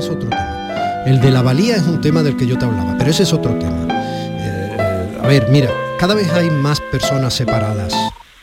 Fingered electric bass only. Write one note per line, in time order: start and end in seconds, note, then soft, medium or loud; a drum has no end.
0.00 0.22 G1 medium
0.76 1.48 G1 loud
1.66 muted fingered electric bass stroke soft
1.88 2.06 A1 medium
3.00 3.36 E1 loud
3.67 3.85 G#1 medium
3.89 4.43 A1 loud
5.24 5.96 C2 loud
6.13 6.49 A1 medium
7.03 7.39 G#1 medium
7.92 8.09 A1 medium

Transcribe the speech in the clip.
es otro tema. El de la valía es un tema del que yo te hablaba, pero ese es otro tema. Eh, a ver, mira, cada vez hay más personas separadas,